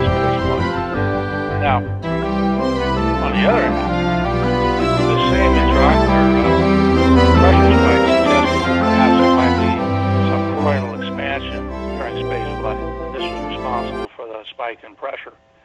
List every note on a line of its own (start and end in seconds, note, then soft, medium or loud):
0.00 0.59 E3 medium
0.00 0.55 G3 medium
0.00 0.57 G3 medium
0.00 0.60 G3 medium
0.00 0.95 C4 medium
0.00 0.57 E4 medium
0.00 0.58 G4 medium
0.00 0.55 C5 medium
0.00 0.55 E6 medium
0.05 0.14 E1 medium
0.05 0.14 E2 medium
0.05 0.14 E3 medium
0.05 0.40 G4 loud
0.05 0.40 G5 loud
0.24 0.31 E1 medium
0.24 0.31 E2 medium
0.24 0.31 C3 medium
0.40 0.49 E1 loud
0.40 0.48 E2 medium
0.40 0.58 C3 medium
0.40 0.60 C5 medium
0.40 0.58 C6 loud
0.58 0.66 F1 medium
0.58 0.66 F2 medium
0.58 0.95 C3 medium
0.58 0.96 F3 medium
0.58 0.95 F3 medium
0.58 0.67 A3 medium
0.58 0.95 C4 medium
0.58 0.94 F4 medium
0.58 0.76 B4 medium
0.58 0.96 C5 medium
0.58 0.76 B5 loud
0.58 0.94 F6 medium
0.76 0.84 F1 medium
0.76 0.84 F2 medium
0.76 0.84 F3 medium
0.76 0.96 A4 medium
0.76 0.95 A5 medium
0.93 1.02 G1 medium
0.93 1.02 G2 medium
0.93 1.85 D3 medium
0.93 1.12 D3 medium
0.93 1.85 D3 medium
0.93 1.85 G3 medium
0.93 1.83 G3 medium
0.93 1.27 B3 medium
0.93 1.84 B3 medium
0.93 1.27 D4 medium
0.93 1.86 D4 medium
0.93 1.85 G4 medium
0.93 1.85 B4 medium
0.93 1.85 G5 loud
0.93 1.85 G6 medium
1.13 1.21 G1 medium
1.13 1.21 G2 medium
1.13 1.20 D3 medium
1.31 1.39 G1 medium
1.31 1.39 G2 medium
1.31 1.38 D3 medium
1.31 1.48 D4 medium
1.48 1.57 G1 medium
1.48 1.57 G2 medium
1.48 1.65 D3 medium
1.48 1.57 E4 medium
1.67 1.75 G1 medium
1.67 1.74 G2 medium
1.67 1.74 D3 medium
1.67 1.85 D4 medium
1.85 1.93 G1 medium
1.85 1.93 G2 medium
1.85 1.93 D3 medium
1.85 2.04 C4 medium
2.03 4.21 C2 medium
2.03 2.21 E3 medium
2.03 3.16 E3 medium
2.03 2.21 E3 medium
2.03 3.11 G3 medium
2.03 2.21 C4 medium
2.03 2.10 E4 medium
2.03 3.11 E4 medium
2.03 2.24 E4 medium
2.03 2.21 G4 medium
2.03 3.17 G4 medium
2.03 2.21 E5 medium
2.22 2.59 G3 medium
2.22 2.41 E4 medium
2.22 2.59 G4 medium
2.22 2.42 C5 medium
2.22 2.60 G5 medium
2.22 2.60 G5 loud
2.41 2.60 C4 medium
2.41 2.60 G4 medium
2.59 2.67 C4 medium
2.59 2.78 C4 medium
2.59 2.78 E4 medium
2.59 2.78 C5 loud
2.59 2.68 C5 medium
2.59 2.78 C5 medium
2.59 2.78 C6 loud
2.59 2.78 C6 medium
2.78 2.86 B3 medium
2.78 2.86 B3 loud
2.78 2.95 C4 medium
2.78 2.95 G4 medium
2.78 2.97 B4 loud
2.78 2.96 B4 loud
2.78 2.96 B5 loud
2.78 2.97 B5 loud
2.96 3.33 A3 medium
2.96 3.15 E4 medium
2.96 3.33 A4 medium
2.96 3.34 A4 medium
2.96 3.15 C5 medium
2.96 3.33 A5 loud
3.14 3.51 F3 medium
3.14 3.50 F3 medium
3.14 3.32 C4 medium
3.14 3.50 D4 medium
3.14 3.32 F4 medium
3.33 3.51 G3 loud
3.33 3.41 G3 medium
3.33 3.52 D4 medium
3.33 3.50 G4 medium
3.33 3.51 G4 medium
3.33 3.52 A4 medium
3.33 3.51 G5 loud
3.33 3.41 G5 medium
3.50 3.88 F3 medium
3.50 3.70 A3 loud
3.50 3.70 C4 medium
3.50 3.87 D4 medium
3.50 3.70 F4 medium
3.50 3.71 A4 medium
3.50 3.70 A4 medium
3.50 3.70 A5 loud
3.50 3.59 A5 loud
3.69 3.88 G3 loud
3.69 3.88 G3 medium
3.69 3.88 D4 medium
3.69 3.87 G4 medium
3.69 3.88 G4 loud
3.69 3.88 A4 medium
3.69 3.88 G5 medium
3.69 3.89 G5 loud
3.87 4.24 F3 medium
3.87 4.26 F3 medium
3.87 4.25 F3 medium
3.87 4.06 C4 medium
3.87 4.26 D4 medium
3.87 4.06 D4 medium
3.87 4.26 F4 medium
3.87 4.06 F4 medium
3.87 4.26 F4 medium
3.87 4.25 F5 loud
4.07 4.25 D4 medium
4.07 4.25 E4 medium
4.07 4.25 A4 medium
4.24 5.33 B1 loud
4.24 4.98 G3 medium
4.24 4.43 G3 loud
4.24 4.97 G3 medium
4.24 4.42 B3 medium
4.24 4.97 F4 medium
4.24 4.43 F4 medium
4.24 4.97 F4 medium
4.24 4.45 G4 loud
4.24 4.43 G4 loud
4.24 4.43 G5 loud
4.24 4.44 G5 loud
4.43 4.79 B3 loud
4.43 4.62 D4 medium
4.43 4.62 G4 medium
4.43 4.81 B4 loud
4.43 4.80 B4 loud
4.43 4.80 B5 loud
4.62 4.80 B3 medium
4.62 4.80 F4 medium
4.79 4.98 D4 medium
4.79 4.88 E4 loud
4.79 4.98 E4 loud
4.79 4.98 G4 medium
4.79 4.98 E5 medium
4.79 4.99 E5 loud
4.79 4.98 E6 loud
4.79 4.99 E6 loud
4.97 5.34 G3 medium
4.97 5.15 B3 medium
4.97 5.16 D4 loud
4.97 5.16 D4 medium
4.97 5.37 F4 medium
4.97 5.15 F4 medium
4.97 5.34 F4 medium
4.97 5.16 D5 medium
4.97 5.17 D5 loud
4.97 5.16 D6 loud
4.97 5.17 D6 loud
5.15 5.53 C4 loud
5.15 5.35 D4 medium
5.15 5.35 G4 medium
5.15 5.53 C5 loud
5.15 5.55 C5 loud
5.15 5.52 C6 loud
5.35 6.44 C2 loud
5.35 5.52 G3 medium
5.35 5.71 G3 medium
5.35 5.70 G3 medium
5.35 5.52 E4 medium
5.35 5.70 E4 medium
5.52 5.71 B3 loud
5.52 5.72 B3 loud
5.52 5.71 C4 medium
5.52 5.71 G4 medium
5.52 5.71 B4 loud
5.52 5.72 B4 loud
5.52 5.71 B5 loud
5.52 5.60 B5 loud
5.70 6.07 G3 loud
5.70 5.89 G3 medium
5.70 5.89 C4 loud
5.70 5.90 C4 loud
5.70 6.06 E4 loud
5.70 5.89 E4 medium
5.70 6.07 E4 loud
5.70 5.91 C5 loud
5.70 5.90 C5 loud
5.70 5.89 C6 loud
5.88 6.07 A3 loud
5.88 6.08 A3 loud
5.88 6.07 C4 medium
5.88 6.07 G4 medium
5.88 6.09 A4 loud
5.88 6.07 A4 loud
5.88 6.06 A5 loud
5.88 6.07 A5 loud
6.06 6.24 G3 medium
6.06 6.43 G3 medium
6.06 6.44 G3 loud
6.06 6.43 G3 medium
6.06 6.42 G3 medium
6.06 6.24 E4 medium
6.06 6.43 E4 loud
6.06 6.43 E4 medium
6.06 6.43 G4 loud
6.06 6.44 G4 loud
6.06 6.42 G5 loud
6.06 6.44 G5 loud
6.25 6.43 C4 medium
6.25 6.41 G4 medium
6.43 8.63 E2 loud
6.43 6.61 E3 loud
6.43 6.51 E3 loud
6.43 7.50 G3 loud
6.43 8.45 G3 loud
6.43 7.52 C4 loud
6.43 8.59 C4 loud
6.43 6.60 E4 medium
6.43 6.61 E4 loud
6.43 6.62 E4 loud
6.43 6.60 G4 medium
6.43 6.61 E5 loud
6.43 6.62 E5 loud
6.60 6.97 G3 loud
6.60 6.79 C4 medium
6.60 6.78 E4 medium
6.60 6.98 G4 loud
6.60 7.00 G4 loud
6.60 6.97 G5 loud
6.79 6.97 E4 medium
6.79 6.98 G4 medium
6.97 7.16 C4 loud
6.97 7.16 C4 medium
6.97 7.16 C4 loud
6.97 7.14 E4 medium
6.97 7.16 C5 loud
6.97 7.17 C5 loud
6.97 7.04 C6 loud
6.97 7.16 C6 loud
7.15 7.24 B3 loud
7.15 7.33 E4 medium
7.15 7.33 G4 medium
7.15 7.36 B4 loud
7.15 7.35 B4 loud
7.15 7.34 B5 loud
7.15 7.35 B5 loud
7.34 7.52 A3 loud
7.34 7.42 A3 loud
7.34 7.53 C4 medium
7.34 7.53 E4 medium
7.34 7.52 A4 loud
7.34 7.53 A4 loud
7.34 7.53 A5 loud
7.52 7.70 G3 loud
7.52 8.61 G3 loud
7.52 7.71 G3 loud
7.52 7.69 A#3 medium
7.52 8.61 C4 loud
7.52 7.69 G4 loud
7.52 7.61 G4 loud
7.52 7.71 G4 loud
7.52 7.71 G5 loud
7.71 8.08 A#3 loud
7.71 8.07 A#3 loud
7.71 7.89 C4 medium
7.71 7.89 E4 medium
7.71 8.07 A#4 loud
7.71 8.07 A#5 loud
7.89 8.08 A#3 medium
7.89 8.08 G4 medium
8.07 8.26 C4 medium
8.07 8.26 E4 loud
8.07 8.15 E4 loud
8.07 8.26 E4 medium
8.07 8.26 E5 loud
8.07 8.27 E5 loud
8.07 8.25 E6 loud
8.07 8.26 E6 loud
8.25 8.43 A#3 medium
8.25 8.44 D4 loud
8.25 8.43 G4 medium
8.25 8.46 D5 loud
8.25 8.34 D5 loud
8.25 8.31 D6 loud
8.25 8.44 D6 loud
8.43 8.52 C4 loud
8.43 8.62 C4 medium
8.43 8.63 C4 loud
8.43 8.63 E4 medium
8.43 8.63 C5 loud
8.43 8.62 C6 loud
8.62 9.74 F2 loud
8.62 9.78 F3 loud
8.62 8.81 F3 loud
8.62 9.61 F3 loud
8.62 8.81 F3 loud
8.62 9.61 C4 medium
8.62 9.73 C4 loud
8.62 10.39 C4 loud
8.62 9.73 F4 loud
8.62 8.84 F4 loud
8.62 8.82 F4 loud
8.62 8.81 F5 loud
8.81 9.18 A3 loud
8.81 9.19 A3 loud
8.81 9.21 A4 loud
8.81 9.19 A4 loud
8.81 9.18 A5 loud
8.81 9.19 A5 loud
9.18 9.27 C4 loud
9.18 9.41 C5 medium
9.18 9.39 C5 loud
9.18 9.37 C6 loud
9.18 9.38 C6 medium
9.37 9.57 B3 loud
9.37 9.60 B4 loud
9.37 9.58 B4 loud
9.37 9.57 B5 loud
9.37 9.58 B5 loud
9.57 9.66 A3 loud
9.57 9.66 A3 medium
9.57 9.78 A4 medium
9.57 9.78 A4 loud
9.57 9.77 A5 loud
9.77 10.55 G2 medium
9.77 10.57 E3 medium
9.77 10.56 E3 medium
9.77 10.73 G3 medium
9.77 10.54 C4 medium
9.77 10.55 C4 medium
9.77 10.56 E4 medium
9.77 10.73 G4 medium
9.77 10.55 G4 medium
9.77 10.73 G5 loud
9.77 10.26 G5 loud
10.55 10.75 G2 medium
10.55 10.75 D3 medium
10.55 10.65 D3 medium
10.55 10.75 B3 medium
10.55 10.75 D4 medium
10.55 10.65 E4 medium
10.55 10.74 E5 medium
10.75 10.94 D4 medium
10.75 10.94 D5 medium
10.75 10.95 D5 medium
10.94 12.03 C2 soft
10.94 13.14 E3 soft
10.94 11.34 E3 soft
10.94 13.14 G3 soft
10.94 13.14 C4 soft
10.94 11.15 C4 medium
10.94 13.15 C4 soft
10.94 13.14 E4 soft
10.94 11.30 E4 medium
10.94 13.15 G4 soft
10.94 11.13 C5 medium
10.94 11.33 E5 soft
11.13 11.34 B3 soft
11.13 11.32 B4 medium
11.13 11.32 B4 soft
11.32 12.08 G3 soft
11.32 11.51 C4 medium
11.32 11.69 G4 soft
11.32 11.51 C5 medium
11.32 11.52 C5 medium
11.32 11.71 D5 soft
11.51 11.71 D4 medium
11.51 11.69 D5 medium
11.51 11.58 D5 medium
11.69 11.90 E4 medium
11.69 12.07 A4 soft
11.69 12.07 C5 soft
11.69 11.88 E5 medium
11.88 12.09 F4 medium
11.88 12.06 F5 medium
11.88 12.07 F5 medium
12.06 13.18 A#1 medium
12.06 12.25 E3 soft
12.06 12.81 G4 medium
12.06 12.43 G4 medium
12.06 13.19 C5 medium
12.06 12.79 G5 medium
12.06 12.82 G5 medium
12.26 12.34 E3 medium
12.44 12.53 D3 medium
12.44 13.17 G4 medium
12.62 12.71 C3 medium
12.81 12.90 E3 medium
13.00 13.08 E3 medium
13.17 14.05 A1 medium
13.17 14.05 F3 soft
13.17 13.57 F3 medium
13.17 14.05 A3 medium
13.17 14.05 C4 medium
13.17 14.05 F4 medium
13.17 13.26 F4 medium
13.17 13.92 A4 medium
13.17 14.05 C5 medium
13.17 13.92 D5 medium
13.17 13.24 F5 medium
13.17 13.35 F5 medium
13.36 13.57 D4 medium
13.36 13.43 D5 medium
13.55 13.93 G3 medium
13.55 13.73 E4 medium
13.55 13.73 E5 medium
13.73 13.82 F4 medium
13.73 13.92 F5 medium
13.91 14.05 F3 medium
13.91 14.05 F4 medium
13.91 14.05 G4 medium
13.91 14.05 C5 medium
13.91 14.05 G5 medium